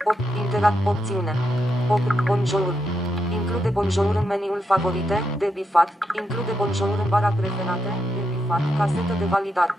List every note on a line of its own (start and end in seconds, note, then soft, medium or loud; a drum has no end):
0.20 0.57 B1 medium
0.58 0.95 G2 loud
0.95 1.33 A2 loud
1.34 2.47 B1 loud
2.49 2.86 D2 loud
2.87 3.62 F2 medium
3.64 3.82 B1 medium
3.83 4.19 F#2 medium
4.21 muted distorted electric guitar stroke medium
4.78 5.14 E2 loud
5.15 5.33 D2 loud
6.30 6.67 B1 medium
6.68 7.04 G2 loud
7.06 7.43 A2 loud
7.44 8.57 B1 loud
8.58 8.95 D2 loud
8.96 9.35 F2 medium